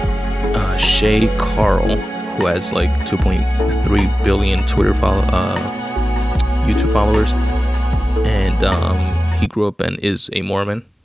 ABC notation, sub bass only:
X:1
M:4/4
L:1/8
Q:"Swing 16ths" 1/4=76
K:Bmix
V:1 name="Sub bass" clef=bass
F,,,3 F,,,2 z2 C,, | B,,,3 B,,,2 B,,, z A,,, | B,,,3 B,,,2 A,,, E,, E,, |]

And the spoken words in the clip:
uh, Shay Carl, who has like 2.3 billion Twitter follow, uh, YouTube followers, and um, he grew up and is a Mormon.